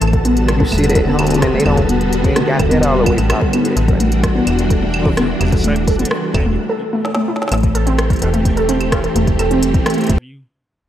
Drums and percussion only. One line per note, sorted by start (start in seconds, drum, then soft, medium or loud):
0.02 closed hi-hat medium
0.02 claves soft
0.07 claves soft
0.13 kick loud
0.13 closed hi-hat soft
0.25 closed hi-hat medium
0.37 closed hi-hat medium
0.48 cross-stick loud
0.48 closed hi-hat medium
0.60 kick loud
0.72 closed hi-hat soft
0.72 claves medium
0.78 closed hi-hat soft
0.84 closed hi-hat medium
0.90 closed hi-hat medium
0.95 kick loud
0.95 closed hi-hat medium
1.19 closed hi-hat medium
1.19 claves medium
1.27 closed hi-hat medium
1.30 closed hi-hat soft
1.34 closed hi-hat soft
1.42 kick loud
1.42 cross-stick loud
1.42 closed hi-hat medium
1.60 closed hi-hat medium
1.66 claves soft
1.77 kick loud
1.77 closed hi-hat soft
1.89 closed hi-hat medium
2.01 closed hi-hat soft
2.13 closed hi-hat medium
2.24 kick loud
2.24 closed hi-hat soft
2.36 cross-stick loud
2.36 closed hi-hat medium
2.59 kick loud
2.59 closed hi-hat medium
2.59 claves medium
2.71 closed hi-hat soft
2.83 closed hi-hat medium
3.06 kick loud
3.06 closed hi-hat medium
3.06 claves medium
3.18 closed hi-hat soft
3.18 claves soft
3.30 cross-stick loud
3.30 closed hi-hat medium
3.30 claves medium
3.41 kick loud
3.53 closed hi-hat medium
3.53 claves soft
3.65 closed hi-hat soft
3.77 closed hi-hat medium
3.88 kick loud
3.88 closed hi-hat soft
4.00 closed hi-hat medium
4.12 closed hi-hat soft
4.23 kick loud
4.23 cross-stick loud
4.23 closed hi-hat medium
4.47 closed hi-hat medium
4.47 claves medium
4.59 closed hi-hat soft
4.70 kick loud
4.70 closed hi-hat medium
4.94 claves medium
5.05 kick loud
5.17 cross-stick loud
5.17 closed hi-hat medium
5.41 closed hi-hat medium
5.41 claves medium
5.52 kick loud
5.52 closed hi-hat medium
5.64 closed hi-hat medium
5.76 closed hi-hat soft
5.88 kick loud
5.88 closed hi-hat medium
5.99 closed hi-hat medium
6.05 closed hi-hat medium
6.11 cross-stick loud
6.34 kick loud
6.34 closed hi-hat medium
6.34 claves medium
7.05 snare medium
7.15 snare medium
7.36 snare soft
7.42 snare medium
7.48 snare medium
7.48 closed hi-hat medium
7.48 claves soft
7.54 snare medium
7.54 closed hi-hat soft
7.58 closed hi-hat soft
7.60 kick loud
7.60 closed hi-hat soft
7.63 closed hi-hat soft
7.75 closed hi-hat medium
7.87 closed hi-hat soft
7.99 cross-stick loud
7.99 closed hi-hat medium
8.10 kick loud
8.10 closed hi-hat soft
8.13 closed hi-hat soft
8.16 closed hi-hat soft
8.19 closed hi-hat soft
8.22 closed hi-hat loud
8.34 closed hi-hat soft
8.45 kick loud
8.45 closed hi-hat medium
8.57 closed hi-hat soft
8.69 closed hi-hat loud
8.81 closed hi-hat soft
8.81 claves soft
8.92 kick loud
8.92 cross-stick loud
8.92 closed hi-hat medium
9.04 closed hi-hat soft
9.16 closed hi-hat loud
9.27 kick loud
9.27 closed hi-hat soft
9.39 closed hi-hat medium
9.39 claves soft
9.51 closed hi-hat soft
9.63 closed hi-hat loud
9.74 kick loud
9.74 closed hi-hat soft
9.86 cross-stick loud
9.86 closed hi-hat medium
9.90 closed hi-hat medium
9.94 closed hi-hat soft
9.98 closed hi-hat soft
10.01 closed hi-hat soft
10.04 closed hi-hat soft
10.07 kick loud
10.07 closed hi-hat soft
10.10 closed hi-hat loud